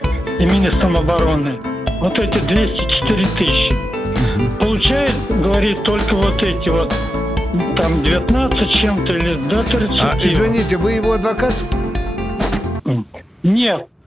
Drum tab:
HH |x-xx--oxx-xx----|x-xx--xxx-xx--xx|x-xx--oxx-xx--xx|x-xx--xxx-xx--xx|
CP |----x-----------|----x-------x---|----x-------x---|----x-------x---|
SD |----o-----------|----o-------o---|----o-------o---|----o-------o---|
BD |o-----o-o-o-----|o-----o---------|o-------o-o-----|o-----o---------|

HH |x-xx--xxx-xx--ox|x-xx--xxx-xx--xx|x-xx--xxx-xx--xx|
CP |----x-------x---|----------------|----------------|
SD |----o-------o---|----o-------o---|----o-------o---|
BD |o-----o-o-o-----|o-------o-o-----|------o-o-------|